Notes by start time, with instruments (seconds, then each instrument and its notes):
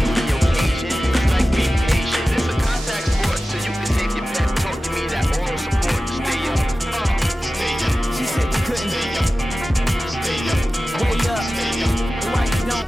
Already playing: overdriven electric guitar A#2, ambient pad A#3 E4 E5
0.05 snare, shaker
0.17 snare, clap, closed hi-hat, shaker
0.29 overdriven electric guitar C3, kick, closed hi-hat
0.41 detuned saw bass E2, snare, shaker
0.54 closed hi-hat, shaker
0.65 overdriven electric guitar C3, kick, closed hi-hat, shaker
0.79 shaker
0.90 overdriven electric guitar E3, snare, closed hi-hat, shaker
1.03 detuned saw bass C2, snare, shaker
1.15 overdriven electric guitar G3, snare, clap, closed hi-hat, shaker
1.28 overdriven electric guitar E3, shaker
1.39 snare, closed hi-hat, shaker
1.53 overdriven electric guitar C3, snare, closed hi-hat, shaker
1.58 snare, closed hi-hat
1.64 overdriven electric guitar G3, closed hi-hat, shaker
1.77 closed hi-hat, shaker
1.89 overdriven electric guitar A#2, kick, closed hi-hat, shaker
2.02 shaker
2.13 clap, closed hi-hat, shaker
2.26 detuned saw bass E2, overdriven electric guitar C3, kick, shaker
2.38 detuned saw bass E2, snare, closed hi-hat, shaker
2.51 shaker
2.63 overdriven electric guitar C3, ambient pad A#3 E4 C5, downlifter, shaker
2.76 shaker
2.87 overdriven electric guitar E3, shaker
3.00 shaker
3.12 overdriven electric guitar G3, shaker
3.25 overdriven electric guitar E3, shaker
3.36 shaker
3.49 overdriven electric guitar C3, shaker
3.61 overdriven electric guitar G3, shaker
3.74 shaker
3.85 overdriven electric guitar A#2, shaker
3.98 shaker
4.10 shaker
4.23 overdriven electric guitar C3
4.35 shaker
4.48 shaker
4.59 overdriven electric guitar C3, shaker
4.73 shaker
4.84 overdriven electric guitar E3, shaker
4.97 shaker
5.09 overdriven electric guitar G3, shaker
5.22 overdriven electric guitar E3, shaker
5.33 shaker
5.46 overdriven electric guitar C3, shaker
5.57 overdriven electric guitar G3, shaker
5.71 shaker
5.82 overdriven electric guitar A#2, shaker
5.95 shaker
6.07 shaker
6.20 overdriven electric guitar C3
6.31 shaker
6.45 shaker
6.56 overdriven electric guitar C3, shaker
6.69 shaker
6.80 overdriven electric guitar E3, shaker
6.94 shaker
7.05 overdriven electric guitar G3, shaker
7.18 overdriven electric guitar E3, shaker
7.30 shaker
7.43 overdriven electric guitar C3, shaker
7.54 overdriven electric guitar G3, shaker
7.67 shaker
7.79 overdriven electric guitar A#2, shaker
7.92 shaker
8.03 shaker
8.17 overdriven electric guitar C3
8.28 shaker
8.41 shaker
8.52 overdriven electric guitar C3, shaker
8.65 shaker
8.77 overdriven electric guitar E3, shaker
8.90 shaker
9.01 overdriven electric guitar G3, shaker
9.14 overdriven electric guitar E3, shaker
9.26 shaker
9.39 overdriven electric guitar C3, shaker
9.51 overdriven electric guitar G3, shaker
9.64 shaker
9.75 overdriven electric guitar C3, shaker
9.88 overdriven electric guitar E3, shaker
10.00 overdriven electric guitar E3, shaker
10.13 overdriven electric guitar C3
10.25 overdriven electric guitar E3, shaker
10.38 overdriven electric guitar A#2, shaker
10.49 overdriven electric guitar C3, ambient pad A4, shaker
10.62 shaker
10.74 overdriven electric guitar E3, shaker
10.87 shaker
10.99 overdriven electric guitar G3, shaker
11.12 overdriven electric guitar E3, shaker
11.23 shaker
11.36 overdriven electric guitar C3, shaker
11.48 overdriven electric guitar G3, shaker
11.61 shaker
11.72 overdriven electric guitar A#2, shaker
11.85 shaker
11.97 shaker
12.10 overdriven electric guitar C3
12.22 shaker
12.34 shaker
12.46 overdriven electric guitar C3, shaker
12.59 shaker
12.71 overdriven electric guitar E3, shaker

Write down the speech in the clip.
to the occasion. He's like, be patient, this a contact sport, so you can save your pep talk. Give me that oral support. Stay up, uh, stay up. She said you couldn't. Stay up, stay up, Way up. stay up, But why you don't?